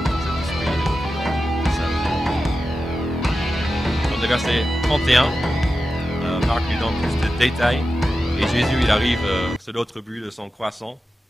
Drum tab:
T2 |----------oo----|----------oo----|----------oo----|
FT |o--o--o-o--o----|o--o--o-o--o----|o--o--o-o--o----|
BD |o---o---o---o---|o---o---o---o---|o---o---o---o---|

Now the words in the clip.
cet esprit impur de sa fille. Dans le verset 31, euh, Marc nous donne plus de détails et Jésus, il arrive euh, sur l'autre but de son croissant,